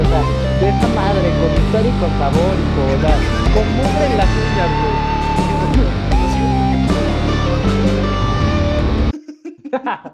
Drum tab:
CC |----------------|------x---------|----------------|
HH |o---o---o---o---|o---o-------o---|o---o-----------|
SD |----o-------o---|----o------oo---|----o---oo------|
T1 |----------------|----------------|-----------o----|
T2 |----------------|----------------|------------o---|
FT |----------------|----------------|--------------oo|
BD |o-------o-------|o-o---o-------o-|o---------------|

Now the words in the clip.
O sea, de esa madre, con historia y con sabor, hijo. Que O sea, nadie- con mugre nadie- en las uñas, güey. Que nadie lo reconoció porque todo el mundo en Coapa le va a la América, güey.